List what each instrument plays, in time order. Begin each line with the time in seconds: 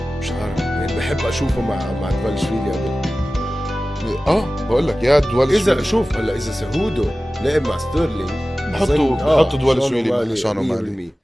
Already playing: fingered electric bass E1, clean electric guitar E2, steel-string acoustic guitar E3 G3 B3 E4, mandolin A5
0.27 steel-string acoustic guitar E3 G3 B3 E4, closed hi-hat
0.56 fingered electric bass E1, steel-string acoustic guitar E2 B2 E3 G3 B3 E4, mandolin F#5, snare, closed hi-hat
0.88 steel-string acoustic guitar E3 G3 B3 E4, mandolin E5, closed hi-hat
1.18 steel-string acoustic guitar E4, mandolin A4 C5, closed hi-hat
1.23 steel-string acoustic guitar E3 G3
1.49 fingered electric bass C2, steel-string acoustic guitar C3 E3 G3 C4 E4, kick, closed hi-hat
1.80 clean electric guitar E3, steel-string acoustic guitar G3 C4 E4, closed hi-hat
2.10 steel-string acoustic guitar E3 G3 C4, kick, closed hi-hat
2.14 steel-string acoustic guitar E4
2.42 fingered electric bass C2, steel-string acoustic guitar C3 E3 G3 C4 E4, snare, closed hi-hat
2.73 steel-string acoustic guitar E3 G3 C4 E4, closed hi-hat
3.03 steel-string acoustic guitar C4 E4, mandolin D5, snare
3.08 steel-string acoustic guitar G3
3.19 floor tom
3.34 fingered electric bass G1, steel-string acoustic guitar G2 D3 G3 B3 D4 G4, mandolin D5, kick, crash
3.65 steel-string acoustic guitar G3 B3 D4 G4, mandolin B4, closed hi-hat
3.96 steel-string acoustic guitar G3 D4 G4, closed hi-hat
4.00 mandolin C5
4.27 fingered electric bass G1, steel-string acoustic guitar G2 D3 G3 B3 D4 G4, kick, cross-stick, closed hi-hat
4.31 mandolin D5
4.57 steel-string acoustic guitar G3 B3 D4 G4, closed hi-hat
4.87 steel-string acoustic guitar G3 B3 D4 G4, closed hi-hat
5.18 fingered electric bass F#1, steel-string acoustic guitar F#3 A3 D4 F#4, kick, closed hi-hat
5.23 mandolin D5
5.49 steel-string acoustic guitar D4 F#4, closed hi-hat
5.54 steel-string acoustic guitar A3
5.80 steel-string acoustic guitar F#3, closed hi-hat
5.85 steel-string acoustic guitar A3 D4 F#4
6.10 fingered electric bass F#1, steel-string acoustic guitar F#4, mandolin F#5, kick, cross-stick, closed hi-hat
6.14 steel-string acoustic guitar F#3 A3 D4
6.41 steel-string acoustic guitar F#3, closed hi-hat
6.45 steel-string acoustic guitar A3 D4 F#4
6.72 mandolin E5, closed hi-hat
6.78 steel-string acoustic guitar A3 D4 F#4
7.03 fingered electric bass E1, steel-string acoustic guitar E2 B2 E3, kick, closed hi-hat
7.07 steel-string acoustic guitar G3 B3 G4
7.34 steel-string acoustic guitar G4, mandolin E5, closed hi-hat
7.38 steel-string acoustic guitar E3 G3 B3
7.64 steel-string acoustic guitar E3 G3 G4, mandolin C5, closed hi-hat
7.96 fingered electric bass E1, steel-string acoustic guitar E2 B2 E3 G3 B3 G4, mandolin D5, kick, cross-stick, closed hi-hat
8.27 steel-string acoustic guitar E3 G3 B3 G4, mandolin E5, closed hi-hat
8.57 steel-string acoustic guitar E3 G3 B3 G4, mandolin F#5, closed hi-hat
8.88 fingered electric bass C2, steel-string acoustic guitar C3 E3 G3 C4 G4, mandolin E5, kick, closed hi-hat
9.19 steel-string acoustic guitar C4 G4, closed hi-hat
9.24 steel-string acoustic guitar G3
9.49 steel-string acoustic guitar E3 G3, closed hi-hat
9.54 steel-string acoustic guitar C4 G4